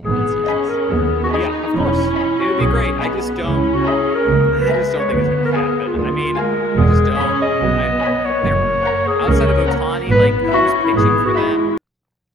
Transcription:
<<
  \new Staff \with { instrumentName = "Violin section" } { \time 4/4 \key gis \minor \tempo 4 = 143 r4 b''4 r4 b''4 | r4 b''4 r4 b''4 | r4 ais''4 r4 ais''4 | r4 aes''4 r4 aes''4 |
\key e \lydian r4 b''4 r4 b''4 | r4 ais''4 r4 ais''4 | r4 b''4 r4 b''4 | }
  \new Staff \with { instrumentName = "Violin section" } { \time 4/4 \key gis \minor r4 <dis'' gis''>4 r4 <dis'' gis''>4 | r4 <dis'' gis''>4 r4 <dis'' gis''>4 | r4 <e'' gis''>4 r4 <e'' gis''>4 | r4 <f'' aes''>4 r4 <f'' aes''>4 |
\key e \lydian r4 <cis'' gis''>4 r4 <cis'' gis''>4 | r4 <cis'' fis''>4 r4 <cis'' fis''>4 | r4 e''4 r4 e''4 | }
  \new Staff \with { instrumentName = "Clarinet" } { \time 4/4 \key gis \minor gis'4. ais'8 gis'8. fis'16 gis'8. dis'16 | e'4. fis'8 gis'4. r8 | \tuplet 3/2 { e'4 fis'8 gis'4 ais'8~ } ais'8. b'16~ \tuplet 3/2 { b'4 cis''8 } | b'8. ais'16 aes'8. f'16 f'4 ais'4 |
\key e \lydian gis'4. dis''2 cis''8~ | cis''4. gis'8 ais'4 r4 | b'8. e'16 \tuplet 3/2 { fis'4 e'8 gis'4 fis'8 e'4 e'8 } | }
  \new Staff \with { instrumentName = "Viola section" } { \time 4/4 \key gis \minor b4 cis'4 b4 dis'4 | cis'2. b4 | cis'2 ais4 gis4 | b2 ais4 aes4~ |
\key e \lydian aes4 cis'4 b2 | ais2 cis'4 ais4 | b4 cis'4 b4 gis4 | }
  \new Staff \with { instrumentName = "Cello section" } { \clef bass \time 4/4 \key gis \minor gis,4 r4 dis,4 r4 | e,4 r4 b,4 r4 | cis,4 r4 cis,4 r4 | d,4 r4 d,4 r4 |
\key e \lydian e,4 r4 b,4 r4 | fis,4 r4 cis,4 r4 | gis,4 r4 gis,4 r4 | }
  \new Staff \with { instrumentName = "Double bass section" } { \clef bass \time 4/4 \key gis \minor gis,,4 r4 dis,4 r4 | e,,4 r4 b,,4 r4 | cis,4 r4 cis,4 r4 | d,4 r4 d,4 r4 |
\key e \lydian e,,4 r4 b,,4 r4 | fis,,4 r4 cis,4 r4 | gis,,4 r4 gis,,4 r4 | }
>>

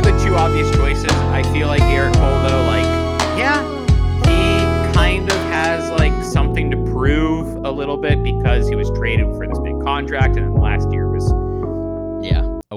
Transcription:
<<
  \new Staff \with { instrumentName = "String section" } { \time 6/8 \key e \major \tempo 4. = 57 << { e'''4. ees'''4. | cis'''2. | b''2. | r2. |
r2. | r2. | } \\ { <a' gis''>4. <b' a''>4. | <gis' fis''>2.~ | <gis' fis''>2. | r2. |
r2. | r2. | } >> }
  \new Staff \with { instrumentName = "Tenor saxophone" } { \time 6/8 \key e \major a'2 r8 f'8 | e'4. dis'4 r8 | e'4 dis'8 e'4 fis'8 | fis'4 e'4 g'4 |
gis'8 b'8 dis'4 r8 eis'8 | fis'4 fis'8 e'4 e'8 | }
  \new Staff \with { instrumentName = "Tine electric piano" } { \time 6/8 \key e \major <a cis' e' fis' gis''>4. <b c' ees' f' a'>4. | <e b cis' fis' gis'>2. | <e b cis' fis' g' gis'>2. | <g b c' e' a'>2. |
<gis b fis' gis' d''>4. <b cis' dis' eis' gis'>4. | <a cis' e' fis' gis'>2. | }
  \new Staff \with { instrumentName = "Fingered electric bass" } { \clef bass \time 6/8 \key e \major fis,,4. f,,4 f,,8 | e,,2~ e,,8 f,,8 | e,,2~ e,,8 ais,,8 | a,,2~ a,,8 a,,8 |
gis,,4. cis,4 g,,8 | fis,,2~ fis,,8 c,8 | }
  \new DrumStaff \with { instrumentName = "Drums" } \drummode { \time 6/8 <hh bd>8 hh8 <hh bd>8 <hc hh>8 hh8 <hh bd>8 | <hh bd>8 hh8 hh8 <hc hh>8 hh8 <hh bd>8 | <hh bd>8 hh8 <hh bd>8 <hc hh>8 hh8 <hh bd>8 | <hh bd>8 hh8 <hh bd>8 <hh ss>8 hh8 <hh bd>8 |
<hh bd>8 hh8 <hh bd>8 <hh ss>8 hh8 <hh bd>8 | <hh bd>8 hh8 <hh bd>8 <hh ss>8 hh8 <hh bd>8 | }
>>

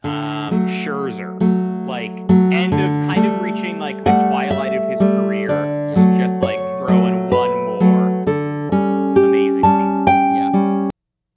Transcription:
\new Staff \with { instrumentName = "Nylon-string guitar" } { \time 3/4 \key d \major \tempo 4 = 66 << { r2. | r4. fis''8 e''4 | d''4 cis''4 b'4 | a'4 g'8 a''8 g''4 | } \\ { d8 <fis a>4 <fis a>4 <fis a>8 | d8 <g a>4 <g a>4 <g a>8 | d8 <fis a>4 <fis a>4 <fis a>8 | d8 <g cis'>4 <g cis'>4 <g cis'>8 | } >> }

